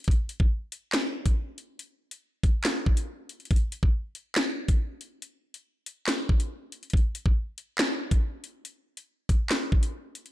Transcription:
0.04 kick loud
0.04 closed hi-hat medium
0.11 closed hi-hat medium
0.29 closed hi-hat medium
0.40 kick loud
0.72 closed hi-hat medium
0.93 snare loud
0.93 clap loud
0.93 closed hi-hat medium
1.26 kick medium
1.26 closed hi-hat medium
1.58 closed hi-hat medium
1.79 closed hi-hat medium
2.11 closed hi-hat medium
2.43 kick medium
2.43 closed hi-hat medium
2.64 snare loud
2.64 clap loud
2.64 closed hi-hat medium
2.86 kick loud
2.97 closed hi-hat loud
3.29 closed hi-hat medium
3.40 closed hi-hat soft
3.45 closed hi-hat medium
3.51 kick loud
3.51 closed hi-hat medium
3.56 closed hi-hat medium
3.72 closed hi-hat medium
3.83 kick loud
4.15 closed hi-hat medium
4.36 snare loud
4.36 clap loud
4.36 closed hi-hat medium
4.68 kick medium
4.68 closed hi-hat medium
5.01 closed hi-hat medium
5.22 closed hi-hat medium
5.54 closed hi-hat medium
5.86 closed hi-hat medium
6.07 snare loud
6.07 clap loud
6.07 closed hi-hat medium
6.29 kick loud
6.40 closed hi-hat medium
6.72 closed hi-hat medium
6.83 closed hi-hat medium
6.90 kick loud
6.90 closed hi-hat medium
6.97 closed hi-hat medium
7.15 closed hi-hat medium
7.26 kick loud
7.58 closed hi-hat medium
7.79 snare loud
7.79 clap loud
7.79 closed hi-hat medium
8.11 kick medium
8.11 closed hi-hat medium
8.44 closed hi-hat medium
8.65 closed hi-hat medium
8.97 closed hi-hat medium
9.29 kick medium
9.29 closed hi-hat medium
9.50 snare loud
9.50 clap loud
9.50 closed hi-hat medium
9.72 kick loud
9.83 closed hi-hat loud
10.15 closed hi-hat medium
10.26 closed hi-hat soft

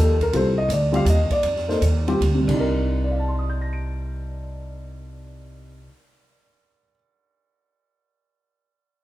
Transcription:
0.00 0.31 D#2 medium
0.00 0.16 F3 medium
0.00 0.16 A#3 medium
0.00 0.16 D#4 medium
0.00 0.16 G4 medium
0.00 0.21 A4 medium
0.20 0.34 A#4 medium
0.20 kick soft
0.20 ride soft
0.33 0.68 C2 medium
0.33 0.54 G3 medium
0.33 0.54 C4 medium
0.33 0.54 F4 medium
0.33 0.55 A4 medium
0.33 0.58 C5 medium
0.33 ride medium
0.58 0.69 D#5 medium
0.68 1.04 D2 medium
0.68 0.94 D5 medium
0.68 hi-hat pedal soft
0.68 ride medium
0.92 1.04 G3 medium
0.92 1.04 C4 medium
0.92 1.04 F4 medium
0.92 1.05 G4 medium
0.92 1.07 F5 medium
0.92 ride soft
1.05 1.28 D#2 medium
1.05 hi-hat pedal medium
1.05 ride medium
1.10 1.31 D#5 medium
1.30 2.18 D5 medium
1.30 muted upright bass stroke soft
1.30 kick medium
1.30 ride soft
1.43 1.80 F2 medium
1.43 ride medium
1.56 snare soft
1.68 1.80 A#3 medium
1.68 1.80 D#4 medium
1.68 1.81 A4 medium
1.68 1.81 C5 medium
1.68 snare soft
1.81 2.20 D#2 medium
1.81 hi-hat pedal soft
1.81 ride medium
2.08 2.20 G3 medium
2.08 2.20 C4 medium
2.08 2.20 F4 medium
2.08 2.20 G4 medium
2.08 ride soft
2.21 2.47 D2 medium
2.21 ride medium
2.34 5.77 C3 medium
2.41 5.83 G3 medium
2.48 5.86 C2 medium
2.48 5.91 D4 medium
2.48 kick medium
2.48 crash medium
2.53 5.96 D#4 medium
2.60 6.03 A#4 medium
3.04 6.43 D5 soft
3.11 6.50 F5 soft
3.19 6.58 A5 soft
3.28 6.67 C6 soft
3.39 6.77 D#6 soft
3.50 6.84 G6 soft
3.61 6.90 A#6 soft
3.73 6.96 D7 soft

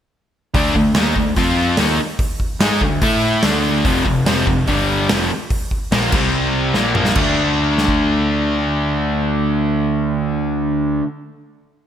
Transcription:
0.54 0.74 D2 medium
0.54 0.74 D3 loud
0.54 0.74 A3 loud
0.54 0.75 D4 loud
0.54 kick loud
0.54 open hi-hat medium
0.75 0.94 D2 medium
0.75 0.92 D3 medium
0.75 0.92 A3 medium
0.75 kick medium
0.95 1.15 D#2 medium
0.95 1.16 D#3 loud
0.95 1.16 A#3 loud
0.95 1.16 D#4 medium
0.95 snare loud
0.95 open hi-hat medium
1.05 snare soft
1.16 1.36 D2 medium
1.16 1.33 D3 medium
1.16 1.33 A3 medium
1.16 kick medium
1.36 1.75 F2 medium
1.36 1.78 F3 medium
1.36 1.78 C4 medium
1.36 1.78 F4 loud
1.36 kick medium
1.36 open hi-hat medium
1.77 1.98 D#2 medium
1.77 1.98 D#3 medium
1.77 1.99 A#3 loud
1.77 1.99 D#4 loud
1.77 snare loud
1.77 open hi-hat medium
2.19 kick loud
2.19 open hi-hat medium
2.40 kick medium
2.60 2.80 G#2 medium
2.60 2.81 G#3 medium
2.60 2.81 D#4 loud
2.60 2.82 G#4 loud
2.60 snare loud
2.60 open hi-hat medium
2.81 3.01 D2 medium
2.81 2.99 D3 medium
2.81 2.99 A3 medium
2.81 kick medium
3.01 3.41 A2 medium
3.01 3.43 A3 loud
3.01 3.43 E4 loud
3.01 3.44 A4 medium
3.01 kick medium
3.01 open hi-hat medium
3.43 3.82 D2 loud
3.43 3.85 D3 medium
3.43 3.85 A3 loud
3.43 3.85 D4 loud
3.43 snare loud
3.43 open hi-hat medium
3.85 4.04 F1 loud
3.85 4.05 F2 medium
3.85 4.05 C3 loud
3.85 4.06 F3 loud
3.85 kick loud
3.85 open hi-hat medium
4.06 4.25 F1 medium
4.06 4.23 F2 medium
4.06 4.23 C3 medium
4.06 kick medium
4.26 4.46 F1 medium
4.26 4.47 F2 medium
4.26 4.47 C3 loud
4.26 4.48 F3 loud
4.26 snare loud
4.26 open hi-hat medium
4.37 snare soft
4.47 4.66 F1 medium
4.47 4.64 F2 medium
4.47 4.65 C3 medium
4.47 kick medium
4.67 5.07 G1 medium
4.67 5.09 G2 medium
4.67 5.09 D3 loud
4.67 5.10 G3 loud
4.67 kick medium
4.67 open hi-hat medium
5.09 5.29 F1 loud
5.09 5.30 F2 loud
5.09 5.30 C3 loud
5.09 5.30 F3 loud
5.09 snare loud
5.09 open hi-hat medium
5.50 kick loud
5.50 open hi-hat medium
5.71 kick medium
5.92 6.11 A#1 medium
5.92 6.12 A#2 medium
5.92 6.13 F3 medium
5.92 6.13 A#3 medium
5.92 snare loud
5.92 open hi-hat medium
6.12 6.71 C2 medium
6.12 6.75 C3 loud
6.12 6.75 G3 loud
6.12 6.76 C4 loud
6.12 kick loud
6.12 crash medium
6.74 6.94 A#1 loud
6.74 6.95 A#2 medium
6.74 6.95 F3 loud
6.74 6.96 A#3 loud
6.74 snare medium
6.95 7.15 A#1 loud
6.95 7.15 A#2 medium
6.95 7.16 F3 loud
6.95 7.16 A#3 loud
6.95 mid tom medium
7.05 snare medium
7.15 11.00 D2 loud
7.15 11.04 D3 medium
7.15 11.07 A3 medium
7.15 kick loud
7.15 crash medium
7.20 11.09 D4 loud
7.78 snare medium
7.88 kick medium

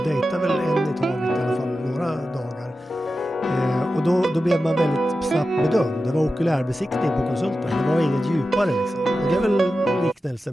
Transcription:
0.00 0.48 G3 medium
0.00 0.49 B3 medium
0.00 0.49 E4 medium
0.00 0.50 F#4 medium
0.00 0.21 B4 medium
0.23 0.49 C#5 loud
0.48 1.18 G3 medium
0.48 1.18 B3 medium
0.48 1.18 E4 medium
0.48 1.18 F#4 medium
0.48 0.77 B4 loud
0.77 0.84 G4 medium
1.03 1.53 F#4 medium
1.29 2.19 B2 medium
1.29 2.20 A#3 medium
1.29 2.20 C#4 medium
1.29 2.20 D#4 medium
1.29 2.20 F#4 medium
2.90 3.06 F#4 medium
2.90 3.05 A#4 medium
3.06 3.17 A#4 medium
3.06 3.16 C#5 medium
3.17 3.32 G#4 medium
3.17 3.32 B4 medium
3.32 3.42 F#4 medium
3.32 3.58 A#4 medium
3.42 4.33 G3 medium
3.42 4.34 B3 medium
3.42 4.34 E4 medium
3.42 4.34 F#4 medium
4.24 4.32 B4 loud
4.51 4.77 C#5 loud
4.77 5.46 G3 medium
4.77 5.47 B3 medium
4.77 5.47 E4 medium
4.77 5.47 G4 medium
4.77 5.27 B4 loud
5.31 5.81 F#4 medium
5.57 6.48 B2 medium
5.57 6.48 A#3 medium
5.57 6.48 C#4 medium
5.57 6.48 D#4 medium
5.57 6.49 F#4 medium
6.91 7.61 B2 medium
6.91 7.61 A#3 medium
6.91 7.61 C#4 medium
6.91 7.61 D#4 medium
6.91 7.61 F#4 medium
7.71 8.62 G3 medium
7.71 8.62 B3 medium
7.71 8.62 E4 medium
7.71 8.63 F#4 loud
8.53 9.05 B4 loud
9.05 9.75 G3 medium
9.05 9.75 B3 medium
9.05 9.75 E4 medium
9.05 9.75 F#4 medium
9.05 9.59 B4 loud
9.60 9.87 C#5 loud
9.86 10.12 A#2 medium
9.86 10.12 B2 medium
9.86 10.12 C#4 medium
9.86 10.12 D#4 medium
9.86 10.12 F#4 medium
9.86 10.12 B4 medium

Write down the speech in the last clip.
dejtar väl en i taget i alla fall några dagar. Eh, och då, då blev man väldigt snabbt bedömd. Det var okulärbesiktning på konsulten. Det var inget djupare liksom. Och det är väl liknelse